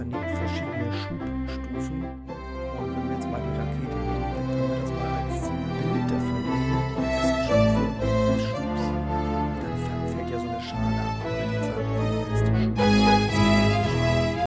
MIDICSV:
0, 0, Header, 1, 6, 480
1, 0, Start_track
1, 0, Key_signature, 0, "major"
1, 0, Tempo, 537634
1, 114, Time_signature, 2, 2, 24, 8
1, 2517, Tempo, 519931
1, 5877, Key_signature, 0, "minor"
1, 7797, Tempo, 541516
1, 9717, Tempo, 526316
1, 13139, End_track
2, 0, Start_track
2, 0, Title_t, "Violin section"
2, 0, Program_c, 0, 48
2, 122, Note_on_c, 0, 72, 55
2, 194, Note_off_c, 0, 72, 0
2, 358, Note_on_c, 0, 72, 47
2, 429, Note_off_c, 0, 72, 0
2, 600, Note_on_c, 0, 71, 43
2, 672, Note_off_c, 0, 71, 0
2, 827, Note_on_c, 0, 71, 41
2, 898, Note_off_c, 0, 71, 0
2, 1069, Note_on_c, 0, 72, 42
2, 1140, Note_off_c, 0, 72, 0
2, 1312, Note_on_c, 0, 72, 41
2, 1383, Note_off_c, 0, 72, 0
2, 1564, Note_on_c, 0, 72, 34
2, 1635, Note_off_c, 0, 72, 0
2, 1792, Note_on_c, 0, 72, 34
2, 1864, Note_off_c, 0, 72, 0
2, 2035, Note_on_c, 0, 81, 50
2, 2106, Note_off_c, 0, 81, 0
2, 2273, Note_on_c, 0, 79, 47
2, 3455, Note_off_c, 0, 79, 0
2, 3473, Note_on_c, 0, 77, 51
2, 3718, Note_off_c, 0, 77, 0
2, 3726, Note_on_c, 0, 74, 47
2, 3961, Note_on_c, 0, 76, 58
2, 3965, Note_off_c, 0, 74, 0
2, 4432, Note_off_c, 0, 76, 0
2, 4442, Note_on_c, 0, 76, 58
2, 4912, Note_off_c, 0, 76, 0
2, 4921, Note_on_c, 0, 79, 70
2, 5390, Note_off_c, 0, 79, 0
2, 5398, Note_on_c, 0, 81, 75
2, 5638, Note_off_c, 0, 81, 0
2, 5642, Note_on_c, 0, 83, 83
2, 6343, Note_off_c, 0, 83, 0
2, 6355, Note_on_c, 0, 81, 88
2, 7294, Note_off_c, 0, 81, 0
2, 7310, Note_on_c, 0, 76, 70
2, 7786, Note_off_c, 0, 76, 0
2, 7797, Note_on_c, 0, 77, 70
2, 8259, Note_off_c, 0, 77, 0
2, 8269, Note_on_c, 0, 77, 59
2, 8740, Note_off_c, 0, 77, 0
2, 8751, Note_on_c, 0, 76, 50
2, 9228, Note_off_c, 0, 76, 0
2, 9245, Note_on_c, 0, 77, 71
2, 9688, Note_off_c, 0, 77, 0
2, 9717, Note_on_c, 0, 81, 87
2, 10196, Note_off_c, 0, 81, 0
2, 10200, Note_on_c, 0, 76, 86
2, 10547, Note_off_c, 0, 76, 0
2, 10566, Note_on_c, 0, 74, 73
2, 10675, Note_on_c, 0, 73, 86
2, 10677, Note_off_c, 0, 74, 0
2, 10902, Note_on_c, 0, 75, 85
2, 10910, Note_off_c, 0, 73, 0
2, 11142, Note_off_c, 0, 75, 0
2, 11608, Note_on_c, 0, 80, 122
2, 12060, Note_off_c, 0, 80, 0
2, 12104, Note_on_c, 0, 76, 126
2, 12466, Note_off_c, 0, 76, 0
2, 12474, Note_on_c, 0, 77, 106
2, 12584, Note_on_c, 0, 76, 110
2, 12591, Note_off_c, 0, 77, 0
2, 13065, Note_on_c, 0, 77, 83
2, 13075, Note_off_c, 0, 76, 0
2, 13139, Note_off_c, 0, 77, 0
2, 13139, End_track
3, 0, Start_track
3, 0, Title_t, "Violin section"
3, 0, Program_c, 1, 48
3, 111, Note_on_c, 1, 69, 53
3, 183, Note_off_c, 1, 69, 0
3, 351, Note_on_c, 1, 69, 49
3, 423, Note_off_c, 1, 69, 0
3, 586, Note_on_c, 1, 67, 46
3, 657, Note_off_c, 1, 67, 0
3, 827, Note_on_c, 1, 67, 42
3, 899, Note_off_c, 1, 67, 0
3, 1078, Note_on_c, 1, 67, 44
3, 1149, Note_off_c, 1, 67, 0
3, 1317, Note_on_c, 1, 67, 38
3, 1388, Note_off_c, 1, 67, 0
3, 1551, Note_on_c, 1, 67, 59
3, 1552, Note_off_c, 1, 67, 0
3, 1552, Note_on_c, 1, 67, 40
3, 1624, Note_off_c, 1, 67, 0
3, 1790, Note_on_c, 1, 67, 35
3, 1861, Note_off_c, 1, 67, 0
3, 2036, Note_on_c, 1, 72, 64
3, 2504, Note_off_c, 1, 72, 0
3, 2510, Note_on_c, 1, 67, 62
3, 2878, Note_off_c, 1, 67, 0
3, 2881, Note_on_c, 1, 65, 59
3, 2998, Note_on_c, 1, 64, 61
3, 3002, Note_off_c, 1, 65, 0
3, 3237, Note_on_c, 1, 65, 64
3, 3241, Note_off_c, 1, 64, 0
3, 3311, Note_off_c, 1, 65, 0
3, 3480, Note_on_c, 1, 67, 74
3, 3952, Note_off_c, 1, 67, 0
3, 3953, Note_on_c, 1, 72, 81
3, 4438, Note_off_c, 1, 72, 0
3, 4438, Note_on_c, 1, 67, 78
3, 4792, Note_off_c, 1, 67, 0
3, 4810, Note_on_c, 1, 65, 72
3, 4856, Note_off_c, 1, 65, 0
3, 4925, Note_on_c, 1, 64, 79
3, 4999, Note_off_c, 1, 64, 0
3, 5158, Note_on_c, 1, 67, 83
3, 5394, Note_off_c, 1, 67, 0
3, 5873, Note_on_c, 1, 69, 86
3, 6320, Note_off_c, 1, 69, 0
3, 6348, Note_on_c, 1, 76, 108
3, 6820, Note_off_c, 1, 76, 0
3, 6827, Note_on_c, 1, 74, 95
3, 7065, Note_off_c, 1, 74, 0
3, 7069, Note_on_c, 1, 71, 90
3, 7143, Note_off_c, 1, 71, 0
3, 7304, Note_on_c, 1, 72, 96
3, 7783, Note_off_c, 1, 72, 0
3, 7795, Note_on_c, 1, 74, 85
3, 7866, Note_off_c, 1, 74, 0
3, 8025, Note_on_c, 1, 71, 77
3, 8096, Note_off_c, 1, 71, 0
3, 8261, Note_on_c, 1, 69, 73
3, 8664, Note_off_c, 1, 69, 0
3, 8674, Note_on_c, 1, 69, 45
3, 8734, Note_on_c, 1, 68, 62
3, 8744, Note_off_c, 1, 69, 0
3, 9218, Note_on_c, 1, 65, 64
3, 9229, Note_off_c, 1, 68, 0
3, 9674, Note_off_c, 1, 65, 0
3, 9704, Note_on_c, 1, 69, 85
3, 10179, Note_off_c, 1, 69, 0
3, 10190, Note_on_c, 1, 64, 80
3, 10540, Note_on_c, 1, 62, 61
3, 10549, Note_off_c, 1, 64, 0
3, 10590, Note_off_c, 1, 62, 0
3, 10666, Note_on_c, 1, 61, 74
3, 10901, Note_off_c, 1, 61, 0
3, 10905, Note_on_c, 1, 63, 72
3, 11144, Note_off_c, 1, 63, 0
3, 11624, Note_on_c, 1, 68, 109
3, 12069, Note_off_c, 1, 68, 0
3, 12100, Note_on_c, 1, 64, 104
3, 12457, Note_off_c, 1, 64, 0
3, 12469, Note_on_c, 1, 65, 87
3, 12586, Note_off_c, 1, 65, 0
3, 12595, Note_on_c, 1, 64, 90
3, 13075, Note_on_c, 1, 65, 80
3, 13080, Note_off_c, 1, 64, 0
3, 13139, Note_off_c, 1, 65, 0
3, 13139, End_track
4, 0, Start_track
4, 0, Title_t, "Viola section"
4, 0, Program_c, 2, 48
4, 112, Note_on_c, 2, 65, 55
4, 184, Note_off_c, 2, 65, 0
4, 346, Note_on_c, 2, 65, 43
4, 418, Note_off_c, 2, 65, 0
4, 595, Note_on_c, 2, 65, 45
4, 666, Note_off_c, 2, 65, 0
4, 828, Note_on_c, 2, 65, 38
4, 900, Note_off_c, 2, 65, 0
4, 1066, Note_on_c, 2, 64, 46
4, 1138, Note_off_c, 2, 64, 0
4, 1314, Note_on_c, 2, 64, 37
4, 1385, Note_off_c, 2, 64, 0
4, 1560, Note_on_c, 2, 64, 35
4, 1632, Note_off_c, 2, 64, 0
4, 1804, Note_on_c, 2, 64, 35
4, 1875, Note_off_c, 2, 64, 0
4, 2041, Note_on_c, 2, 60, 38
4, 2044, Note_on_c, 2, 52, 43
4, 2115, Note_off_c, 2, 52, 0
4, 2276, Note_on_c, 2, 53, 42
4, 2482, Note_off_c, 2, 60, 0
4, 2508, Note_on_c, 2, 55, 42
4, 2510, Note_off_c, 2, 53, 0
4, 2511, Note_on_c, 2, 60, 43
4, 2982, Note_off_c, 2, 55, 0
4, 2989, Note_off_c, 2, 60, 0
4, 2992, Note_on_c, 2, 59, 43
4, 2993, Note_on_c, 2, 55, 43
4, 3469, Note_off_c, 2, 55, 0
4, 3478, Note_off_c, 2, 59, 0
4, 3478, Note_on_c, 2, 50, 48
4, 3478, Note_on_c, 2, 62, 47
4, 3718, Note_on_c, 2, 53, 47
4, 3721, Note_off_c, 2, 50, 0
4, 3956, Note_on_c, 2, 60, 50
4, 3958, Note_on_c, 2, 52, 49
4, 3960, Note_off_c, 2, 62, 0
4, 3961, Note_off_c, 2, 53, 0
4, 4899, Note_off_c, 2, 60, 0
4, 4900, Note_off_c, 2, 52, 0
4, 4915, Note_on_c, 2, 52, 56
4, 4918, Note_on_c, 2, 60, 55
4, 5387, Note_off_c, 2, 52, 0
4, 5388, Note_off_c, 2, 60, 0
4, 5397, Note_on_c, 2, 59, 63
4, 5401, Note_on_c, 2, 55, 63
4, 5867, Note_on_c, 2, 52, 63
4, 5869, Note_on_c, 2, 60, 66
4, 5876, Note_off_c, 2, 59, 0
4, 5878, Note_off_c, 2, 55, 0
4, 5941, Note_off_c, 2, 52, 0
4, 5943, Note_off_c, 2, 60, 0
4, 6110, Note_on_c, 2, 60, 56
4, 6113, Note_on_c, 2, 52, 57
4, 6183, Note_off_c, 2, 60, 0
4, 6187, Note_off_c, 2, 52, 0
4, 6349, Note_on_c, 2, 52, 65
4, 6350, Note_on_c, 2, 60, 62
4, 6423, Note_off_c, 2, 52, 0
4, 6423, Note_off_c, 2, 60, 0
4, 6587, Note_on_c, 2, 52, 58
4, 6588, Note_on_c, 2, 60, 60
4, 6661, Note_off_c, 2, 52, 0
4, 6662, Note_off_c, 2, 60, 0
4, 6829, Note_on_c, 2, 60, 65
4, 6833, Note_on_c, 2, 52, 65
4, 6903, Note_off_c, 2, 60, 0
4, 6907, Note_off_c, 2, 52, 0
4, 7075, Note_on_c, 2, 52, 54
4, 7075, Note_on_c, 2, 60, 58
4, 7149, Note_off_c, 2, 52, 0
4, 7149, Note_off_c, 2, 60, 0
4, 7313, Note_on_c, 2, 52, 58
4, 7315, Note_on_c, 2, 60, 60
4, 7387, Note_off_c, 2, 52, 0
4, 7389, Note_off_c, 2, 60, 0
4, 7560, Note_on_c, 2, 60, 57
4, 7562, Note_on_c, 2, 52, 57
4, 7634, Note_off_c, 2, 60, 0
4, 7636, Note_off_c, 2, 52, 0
4, 7803, Note_on_c, 2, 62, 61
4, 7806, Note_on_c, 2, 53, 62
4, 8238, Note_off_c, 2, 62, 0
4, 8240, Note_off_c, 2, 53, 0
4, 8269, Note_on_c, 2, 53, 51
4, 8269, Note_on_c, 2, 62, 53
4, 8740, Note_off_c, 2, 53, 0
4, 8740, Note_off_c, 2, 62, 0
4, 8751, Note_on_c, 2, 52, 45
4, 8755, Note_on_c, 2, 59, 49
4, 9538, Note_off_c, 2, 52, 0
4, 9540, Note_off_c, 2, 59, 0
4, 10202, Note_on_c, 2, 71, 74
4, 10640, Note_off_c, 2, 71, 0
4, 10669, Note_on_c, 2, 69, 65
4, 11145, Note_off_c, 2, 69, 0
4, 11147, Note_on_c, 2, 68, 78
4, 11378, Note_off_c, 2, 68, 0
4, 11390, Note_on_c, 2, 66, 75
4, 11463, Note_off_c, 2, 66, 0
4, 11631, Note_on_c, 2, 71, 98
4, 11704, Note_off_c, 2, 71, 0
4, 11871, Note_on_c, 2, 71, 91
4, 11944, Note_off_c, 2, 71, 0
4, 12107, Note_on_c, 2, 68, 94
4, 12580, Note_off_c, 2, 68, 0
4, 12595, Note_on_c, 2, 68, 78
4, 13139, Note_off_c, 2, 68, 0
4, 13139, End_track
5, 0, Start_track
5, 0, Title_t, "Cello section"
5, 0, Program_c, 3, 48
5, 116, Note_on_c, 3, 62, 64
5, 187, Note_off_c, 3, 62, 0
5, 190, Note_on_c, 3, 64, 63
5, 261, Note_off_c, 3, 64, 0
5, 263, Note_on_c, 3, 62, 64
5, 334, Note_off_c, 3, 62, 0
5, 334, Note_on_c, 3, 64, 61
5, 405, Note_on_c, 3, 62, 67
5, 406, Note_off_c, 3, 64, 0
5, 471, Note_on_c, 3, 64, 60
5, 477, Note_off_c, 3, 62, 0
5, 542, Note_on_c, 3, 62, 59
5, 547, Note_off_c, 3, 64, 0
5, 618, Note_on_c, 3, 64, 62
5, 619, Note_off_c, 3, 62, 0
5, 692, Note_on_c, 3, 62, 67
5, 694, Note_off_c, 3, 64, 0
5, 1067, Note_on_c, 3, 60, 59
5, 1069, Note_off_c, 3, 62, 0
5, 1787, Note_off_c, 3, 60, 0
5, 2042, Note_on_c, 3, 48, 44
5, 2483, Note_off_c, 3, 48, 0
5, 2514, Note_on_c, 3, 52, 44
5, 2991, Note_off_c, 3, 52, 0
5, 2993, Note_on_c, 3, 50, 49
5, 3475, Note_on_c, 3, 47, 49
5, 3479, Note_off_c, 3, 50, 0
5, 3949, Note_off_c, 3, 47, 0
5, 3956, Note_on_c, 3, 48, 57
5, 4898, Note_off_c, 3, 48, 0
5, 4915, Note_on_c, 3, 40, 64
5, 5874, Note_off_c, 3, 40, 0
5, 5878, Note_on_c, 3, 48, 77
5, 6299, Note_off_c, 3, 48, 0
5, 6350, Note_on_c, 3, 48, 75
5, 6775, Note_off_c, 3, 48, 0
5, 6831, Note_on_c, 3, 45, 78
5, 7255, Note_off_c, 3, 45, 0
5, 7314, Note_on_c, 3, 45, 68
5, 7741, Note_off_c, 3, 45, 0
5, 7796, Note_on_c, 3, 38, 68
5, 8713, Note_off_c, 3, 38, 0
5, 8749, Note_on_c, 3, 40, 55
5, 9537, Note_off_c, 3, 40, 0
5, 9720, Note_on_c, 3, 45, 69
5, 10141, Note_off_c, 3, 45, 0
5, 10196, Note_on_c, 3, 45, 72
5, 10615, Note_off_c, 3, 45, 0
5, 10670, Note_on_c, 3, 45, 73
5, 11089, Note_off_c, 3, 45, 0
5, 11142, Note_on_c, 3, 45, 88
5, 11562, Note_off_c, 3, 45, 0
5, 11615, Note_on_c, 3, 44, 106
5, 12041, Note_off_c, 3, 44, 0
5, 12102, Note_on_c, 3, 44, 103
5, 12530, Note_off_c, 3, 44, 0
5, 12585, Note_on_c, 3, 40, 86
5, 13017, Note_off_c, 3, 40, 0
5, 13072, Note_on_c, 3, 40, 74
5, 13139, Note_off_c, 3, 40, 0
5, 13139, End_track
6, 0, Start_track
6, 0, Title_t, "Double bass section"
6, 0, Program_c, 4, 48
6, 119, Note_on_c, 4, 41, 61
6, 535, Note_off_c, 4, 41, 0
6, 589, Note_on_c, 4, 43, 50
6, 1013, Note_off_c, 4, 43, 0
6, 1073, Note_on_c, 4, 36, 49
6, 1504, Note_off_c, 4, 36, 0
6, 1560, Note_on_c, 4, 36, 46
6, 1988, Note_off_c, 4, 36, 0
6, 2045, Note_on_c, 4, 36, 46
6, 2484, Note_off_c, 4, 36, 0
6, 2513, Note_on_c, 4, 40, 46
6, 2990, Note_off_c, 4, 40, 0
6, 2993, Note_on_c, 4, 38, 46
6, 3477, Note_on_c, 4, 35, 47
6, 3478, Note_off_c, 4, 38, 0
6, 3951, Note_off_c, 4, 35, 0
6, 3964, Note_on_c, 4, 36, 56
6, 4903, Note_off_c, 4, 36, 0
6, 4923, Note_on_c, 4, 28, 68
6, 5878, Note_off_c, 4, 28, 0
6, 5882, Note_on_c, 4, 36, 77
6, 6301, Note_off_c, 4, 36, 0
6, 6357, Note_on_c, 4, 36, 75
6, 6778, Note_off_c, 4, 36, 0
6, 6836, Note_on_c, 4, 33, 82
6, 7258, Note_off_c, 4, 33, 0
6, 7315, Note_on_c, 4, 33, 76
6, 7741, Note_off_c, 4, 33, 0
6, 7799, Note_on_c, 4, 38, 67
6, 8715, Note_off_c, 4, 38, 0
6, 8746, Note_on_c, 4, 28, 56
6, 9536, Note_off_c, 4, 28, 0
6, 9721, Note_on_c, 4, 33, 72
6, 10141, Note_off_c, 4, 33, 0
6, 10196, Note_on_c, 4, 33, 71
6, 10614, Note_off_c, 4, 33, 0
6, 10666, Note_on_c, 4, 33, 75
6, 11087, Note_off_c, 4, 33, 0
6, 11144, Note_on_c, 4, 33, 84
6, 11563, Note_off_c, 4, 33, 0
6, 11624, Note_on_c, 4, 32, 104
6, 12045, Note_off_c, 4, 32, 0
6, 12105, Note_on_c, 4, 32, 100
6, 12531, Note_off_c, 4, 32, 0
6, 12584, Note_on_c, 4, 28, 88
6, 13017, Note_off_c, 4, 28, 0
6, 13074, Note_on_c, 4, 28, 74
6, 13139, Note_off_c, 4, 28, 0
6, 13139, End_track
0, 0, End_of_file